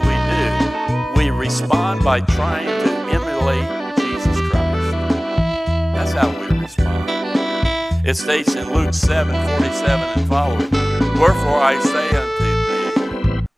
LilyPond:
<<
  \new Staff \with { instrumentName = "Clean electric guitar" } { \time 4/4 \key e \dorian \tempo 4 = 107 r4 dis'16 a'16 b'4. b'8. r16 | r1 | r1 | r1 |
r1 | r1 | }
  \new Staff \with { instrumentName = "Tenor saxophone" } { \time 4/4 \key e \dorian dis'2. r4 | \tuplet 3/2 { r4 a8 d'8 b8 e'8 b8 e'8 d'8 g'8 d'8 g'8 } | \tuplet 3/2 { e'8 a'8 e'8~ } e'2~ e'8. r16 | r8 e'16 d'16 e'8 e'8 r2 |
r8 e'16 d'16 e'8 e'8 r4 a'8 b'8~ | b'4 d''8 a'2 r8 | }
  \new Staff \with { instrumentName = "Tonewheel organ" } { \time 4/4 \key e \dorian << { r1 | r1 | r2 r8 d''8 e''16 fis''16 a''8 | r1 |
r1 | r1 | } \\ { <a cis' dis' fis'>4. r4 <a cis' dis' fis'>8 <a cis' dis' a'>8. r16 | <g b d' fis'>4. r4 <g b d' fis'>8 <g b d' e'>8. r16 | <g b d' fis'>4. r4 <g b d' fis'>8 <g b d' e'>8. r16 | <g b d' fis'>4. r4 <g b d' fis'>8 <g b d' fis'>8. r16 |
<g b d' fis'>4. r4 <g b d' fis'>8 <g b d' fis'>8. r16 | <g b c' e'>4. r4 <g b c' e'>8 <g b c' e'>8. r16 | } >> }
  \new Staff \with { instrumentName = "Fingered electric bass" } { \clef bass \time 4/4 \key e \dorian b,,4. b,16 r16 b,,8 b,8 a,8 fis,8 | e,8 r4. e,8 r4 e,8 | e,4. e16 r16 e,4. e16 r16 | e,8 r4. e,8 r4 e,8 |
e,4. e16 r16 e,4 g,,8 a,,8 | a,,8 r4. a,,8 r4 a,,8 | }
  \new DrumStaff \with { instrumentName = "Drums" } \drummode { \time 4/4 <hh bd>8 hh8 <hh sn>8 hh8 <hh bd>8 hh8 <hh sn>8 <hh bd>8 | <cymc bd>4 <hh sn>8 bd8 hh4 <hh sn>8 bd8 | <hh bd>4 <hh sn>8 bd8 hh4 <hh sn>8 bd8 | <hh bd>4 <hh sn>8 <bd sn>8 hh4 <hh sn>8 bd8 |
<hh bd>4 <hh sn>8 bd8 sn16 sn8 sn16 sn8 sn16 sn16 | <hh bd>4 <hh sn>8 <bd sn>8 hh4 <hh sn>8 bd8 | }
>>